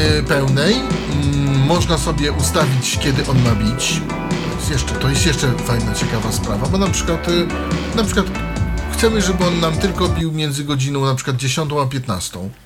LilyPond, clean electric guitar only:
\new Staff \with { instrumentName = "Clean electric guitar" } { \time 4/4 \key e \minor \tempo 4 = 141 r1 | r1 | <e e'>4. <d d'>2 <b, b>8~ | <b, b>4 <b, b>8 r8 <b, b>2 |
<a a'>4. <fis fis'>2 <a a'>8~ | <a a'>4 <c' c''>8 r8 <d' d''>2 | }